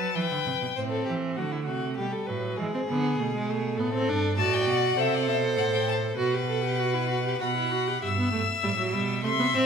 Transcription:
Already playing: cello F#3, violin B4 A5
0.15 cello E3, violin B4 G5
0.31 cello D3
0.46 cello C3
0.62 cello B2
0.76 cello A2, viola C4, violin C5
0.90 violin A4
1.05 cello E3, violin G4
1.35 cello D3, viola A3, violin F#4
1.51 violin E4
1.65 cello C3, violin F#4
1.98 cello B2, viola G3, violin G4
2.12 violin A4
2.26 cello A2, viola F#3, violin B4
2.57 cello E3, viola G#3, violin G#4
2.74 viola C4
2.89 cello D3, viola B3
3.18 cello B2, viola A3
3.35 viola G#3
3.50 viola A3
3.77 cello A2, viola B3, violin A4
3.94 viola C4
4.08 cello G2, viola D4
4.37 cello A2, viola F#4, violin D5 A5
4.54 violin G5
4.66 cello B2, violin F#5
4.97 cello C3, viola A4, violin C5 E5
5.14 violin D5
5.27 cello B2, violin E5
5.57 cello A2, violin F#5
5.73 violin G5
5.88 violin A5
6.17 cello B2, viola F#4, violin B4 F#5
6.34 viola G4
6.49 viola A4
6.64 viola G4
6.79 viola F#4
6.94 viola E4
7.09 viola F#4
7.25 viola G4
7.40 cello B2, viola F#4, violin F#5 B5
7.56 viola E4
7.71 viola F#4
7.88 viola G4
8.02 cello G2, viola G4, violin E5 E6
8.18 viola B3
8.32 cello G2, viola A3
8.64 cello A2, viola G3
8.78 viola F#3
8.93 cello B2, viola G3
9.23 cello C3, viola A3, violin E5 C6
9.39 viola B3
9.54 cello A2, viola C4, violin E6

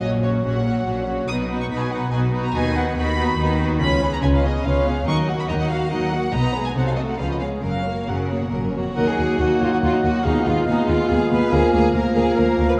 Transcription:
0.00 double bass section A#1, cello section A#2, viola section F#3 C#4, violin section F#4 C#5 D#5
0.21 viola section F#3 C#4, violin section F#4 C#5
0.44 double bass section A#1, cello section A#2, viola section F#3 C#4, violin section F#4 C#5 F#5
0.65 viola section F#3 C#4, violin section F#4 C#5
0.86 double bass section A#1, cello section A#2, viola section F#3 C#4, violin section F#4 C#5
1.06 viola section F#3 C#4, violin section F#4 C#5
1.27 double bass section B1, cello section B2, viola section B3 D#4, violin section F#4 B4 D#6
1.49 viola section B3 D#4, violin section F#4 B4
1.61 violin section C#6
1.70 double bass section B1, cello section B2, viola section B3 D#4, violin section F#4 B4 B5
1.81 violin section G#5
1.90 viola section B3 D#4, violin section F#4 B4 F#5
2.11 double bass section B1, cello section B2, viola section B3 D#4, violin section F#4 B4 G#5
2.31 viola section B3 D#4, violin section F#4 B4
2.44 violin section A#5
2.53 double bass section D#2, cello section D#3, viola section B3 D#4, violin section F#4 B4 G#5
2.75 viola section B3 D#4, violin section F#4 B4 F#5
2.96 double bass section D#2, cello section D#3, viola section B3 D#4, violin section F#4 B4 B5
3.18 viola section B3 D#4, violin section F#4 B4
3.39 double bass section D#2, cello section D#3, viola section B3 D#4, violin section F#4 B4
3.59 viola section B3 D#4, violin section F#4 B4
3.81 double bass section C#2, cello section C#3, viola section C#4 F4, violin section B4 C#5 B5
4.01 viola section B3 C#4, violin section G#4 C#5
4.13 violin section A#5
4.22 double bass section C#2, cello section C#3, viola section C#4 F4, violin section B4 C#5 G#5
4.35 violin section F5
4.44 viola section B3 C#4, violin section G#4 C#5 D#5
4.64 double bass section C#2, cello section C#3, viola section C#4 F4, violin section B4 C#5 F5
4.86 viola section B3 C#4, violin section G#4 C#5
5.06 double bass section D#2, cello section D#3, viola section F#3 D#4, violin section A#4 D#5 C#6
5.27 viola section A#3 F#4, violin section F#4 F#5
5.40 violin section B5
5.48 double bass section D#2, cello section D#3, viola section F#3 D#4, violin section A#4 D#5 A#5
5.60 violin section F#5
5.69 viola section A#3 F#4, violin section F#4 F5 F#5
5.91 double bass section D#2, cello section D#3, viola section F#3 D#4, violin section A#4 D#5 F#5
6.11 viola section A#3 F#4, violin section F#4 F#5
6.33 double bass section B1, cello section B2, viola section B3 D#4, violin section B4 D#5 A#5
6.54 viola section G#3 B3, violin section G#4 B4
6.66 violin section G#5
6.75 double bass section C2, cello section C3, viola section F#3 D#4, violin section A4 C5 F#5
6.87 violin section F5
6.97 viola section A3 C4, violin section F#4 A4 D#5
7.09 violin section F#5
7.19 double bass section C#2, cello section C#3, viola section F3 C#4, violin section F4 B4 F5
7.31 violin section D#5
7.41 viola section G#3 B3, violin section G#4 C#5 F5
7.62 double bass section F#1, cello section F#2, viola section F#3 C#4, violin section A#4 F5
7.84 viola section A#3, violin section F#4 C#5
8.07 double bass section F#1, cello section C#3, viola section F#3 C#4, violin section A#4 F#5
8.28 viola section A#3, violin section F#4 C#5
8.41 cello section B2
8.50 double bass section F#1, cello section A#2, viola section F#3 C#4, violin section A#4
8.64 cello section F#2
8.73 cello section F2, viola section A#3, violin section F#4 C#5
8.95 cello section D#2, double bass section D#2, bassoon F#3, french horn section A#3 D#4, viola section A#3 F#4, clarinet A#3, violin section A#4 D#5, oboe F#5
9.07 violin section G#4
9.18 cello section D#2, double bass section D#2, viola section A#3 F#4, violin section D#5
9.39 cello section D#2, double bass section D#2, bassoon F#3, viola section A#3 F#4, clarinet A#3, violin section F#4 D#5, oboe F#5
9.60 cello section D#2, double bass section D#2, viola section A#3 F#4, violin section F4 D#5
9.73 violin section F#4
9.82 cello section D#2, double bass section D#2, viola section A#3 F#4, violin section F4 D#5
9.94 violin section D#4
10.03 cello section D#2, double bass section D#2, viola section A#3 F#4, violin section F#4 D#5
10.23 cello section D#2, double bass section D#2, bassoon G#3, viola section B3 G#4, clarinet B3, french horn section B3 F4, violin section D#4 F5, oboe F5
10.45 cello section D#2, double bass section D#2, viola section B3 G#4, violin section F4 F5
10.64 cello section D#2, double bass section D#2, bassoon G#3, viola section B3 G#4, clarinet B3, oboe F5, violin section F5
10.68 violin section D#4
10.88 cello section D#2, double bass section D#2, viola section B3 G#4, violin section F4 F5
11.08 double bass section D#2, cello section D#2, bassoon G#3, clarinet B3, viola section B3 G#4, violin section G#4 F5, oboe F5
11.30 cello section D#2, double bass section D#2, viola section B3 G#4, violin section B4 F5
11.52 cello section D2, double bass section D2, bassoon F3, clarinet A#3, viola section A#3 A#4, french horn section A#3, violin section G#4 F5, oboe F5
11.74 cello section D2, double bass section D2, viola section A#3 A#4, violin section G#4 F5
11.93 cello section D2, double bass section D2, bassoon F3, clarinet A#3, viola section A#3 A#4, violin section A#4 F5, oboe F5
12.15 cello section D2, double bass section D2, viola section A#3 A#4, violin section G#4 F5
12.35 cello section D2, double bass section D2, bassoon F3, viola section A#3 A#4, clarinet A#3, violin section A#4 F5, oboe F5
12.57 cello section D2, double bass section D2, viola section A#3 A#4, violin section F5
12.69 violin section B4

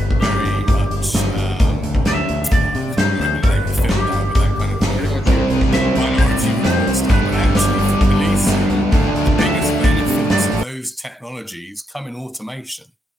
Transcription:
Already playing: lead electric guitar B4
0.00 fingered electric bass G1
0.11 kick
0.21 fingered electric bass G1, lead electric guitar G4, snare, closed hi-hat
0.45 fingered electric bass G1, closed hi-hat
0.68 fingered electric bass G1, kick, closed hi-hat
0.90 fingered electric bass G1, closed hi-hat
1.13 fingered electric bass G1, snare, closed hi-hat
1.36 fingered electric bass G1, closed hi-hat
1.60 fingered electric bass D2, kick, closed hi-hat
1.83 fingered electric bass D2, closed hi-hat
1.95 kick
2.05 fingered electric bass D2, lead electric guitar E5, snare, closed hi-hat
2.29 fingered electric bass D2, closed hi-hat
2.51 fingered electric bass D2, lead electric guitar D5, kick, closed hi-hat
2.75 fingered electric bass C3, closed hi-hat
2.97 fingered electric bass G2, lead electric guitar C5, snare, closed hi-hat
3.11 snare
3.20 fingered electric bass D2, lead electric guitar C5, closed hi-hat
3.43 fingered electric bass G1, lead electric guitar B4, kick, closed hi-hat
3.66 fingered electric bass G1, closed hi-hat
3.78 kick
3.89 fingered electric bass G1, lead electric guitar G4, snare, closed hi-hat
4.12 fingered electric bass G1, closed hi-hat
4.35 fingered electric bass G1, kick, closed hi-hat
4.58 fingered electric bass G1, closed hi-hat
4.80 fingered electric bass G1, snare, closed hi-hat
4.94 snare
5.03 fingered electric bass G1, closed hi-hat
5.25 fingered electric bass C2, steel-string acoustic guitar C3 E3 G3 C4 E4 C5, kick, closed hi-hat
5.48 fingered electric bass C2, steel-string acoustic guitar G3 C4 E4 C5, closed hi-hat
5.61 kick, snare
5.73 fingered electric bass C2, steel-string acoustic guitar C3 E3 G3 C4 E4 C5, lead electric guitar E5, snare, closed hi-hat
5.95 fingered electric bass C2, distorted electric guitar C3, steel-string acoustic guitar G3 C4 E4 C5, closed hi-hat
6.18 fingered electric bass C2, lead electric guitar D5, kick, closed hi-hat
6.30 steel-string acoustic guitar G3 C4 E4 C5
6.41 fingered electric bass A2, steel-string acoustic guitar G3 C4 E4 C5, closed hi-hat
6.54 steel-string acoustic guitar G3 C4 E4 C5
6.63 fingered electric bass F2, steel-string acoustic guitar C3 E3 G3 C4 E4 C5, lead electric guitar C5, snare, closed hi-hat
6.86 fingered electric bass C2, steel-string acoustic guitar G3 C4 E4 C5, closed hi-hat
7.00 steel-string acoustic guitar G3 C4 E4 C5
7.09 fingered electric bass G1, distorted electric guitar G2 D3, steel-string acoustic guitar G3 B3 D4 B4, lead electric guitar B4, kick, closed hi-hat
7.32 fingered electric bass G1, steel-string acoustic guitar G3 B3 D4 B4, lead electric guitar A4, closed hi-hat
7.44 kick, snare
7.55 fingered electric bass G1, steel-string acoustic guitar G3 B3 D4 B4, lead electric guitar G4, snare, closed hi-hat
7.77 fingered electric bass G1, distorted electric guitar G2 D3, steel-string acoustic guitar G3 B3 D4 B4, closed hi-hat
8.01 fingered electric bass G1, kick, closed hi-hat
8.14 steel-string acoustic guitar B3 D4 B4
8.24 fingered electric bass G1, steel-string acoustic guitar G3 B3 D4 B4, closed hi-hat
8.35 steel-string acoustic guitar B3 D4 B4
8.46 fingered electric bass G1, distorted electric guitar G2 D3, steel-string acoustic guitar G3 B3 D4 B4, snare, closed hi-hat
8.59 snare
8.69 fingered electric bass C#2, steel-string acoustic guitar G3 B3 D4 B4, closed hi-hat
8.80 steel-string acoustic guitar B3 D4 B4
8.91 fingered electric bass D2, steel-string acoustic guitar D3 D4 F4 A4, overdriven electric guitar F3, distorted electric guitar A3, kick, closed hi-hat
9.13 fingered electric bass D2, steel-string acoustic guitar D3 D4 F4 A4, closed hi-hat
9.27 kick, snare
9.38 fingered electric bass D2, steel-string acoustic guitar D3 D4 F4 A4, lead electric guitar E5, snare, closed hi-hat
9.62 fingered electric bass D2, steel-string acoustic guitar D3 D4 F4 A4, overdriven electric guitar F3, distorted electric guitar A3, closed hi-hat
9.84 fingered electric bass D2, lead electric guitar D5, kick, closed hi-hat
9.94 steel-string acoustic guitar D4 F4 A4
10.07 fingered electric bass C3, steel-string acoustic guitar D3 D4 F4 A4, closed hi-hat
10.17 steel-string acoustic guitar D4 F4 A4
10.29 fingered electric bass G2, steel-string acoustic guitar D3 D4 F4 A4, distorted electric guitar A3, lead electric guitar D5, snare, closed hi-hat
10.52 fingered electric bass A1, steel-string acoustic guitar D3 D4 F4 A4, closed hi-hat

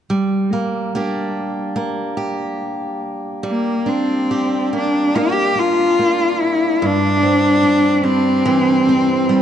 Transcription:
0.10 steel-string acoustic guitar G3
0.53 steel-string acoustic guitar A#3
0.95 steel-string acoustic guitar A#3 D4 G4
1.76 steel-string acoustic guitar A#3
2.17 steel-string acoustic guitar G4
3.43 steel-string acoustic guitar G3
3.48 cello A#3
3.86 cello C4, steel-string acoustic guitar D4
4.31 steel-string acoustic guitar G4
4.73 steel-string acoustic guitar A#3
4.78 cello D4
5.16 steel-string acoustic guitar A#3, cello G4
5.56 steel-string acoustic guitar D4, cello F4
5.99 steel-string acoustic guitar A#3
6.42 cello E4
6.75 cello E4
6.82 steel-string acoustic guitar G2, cello D4
7.23 steel-string acoustic guitar C4
7.63 steel-string acoustic guitar D4
8.04 steel-string acoustic guitar G3, cello C4
8.45 steel-string acoustic guitar E3
8.89 steel-string acoustic guitar C4
9.29 steel-string acoustic guitar G3

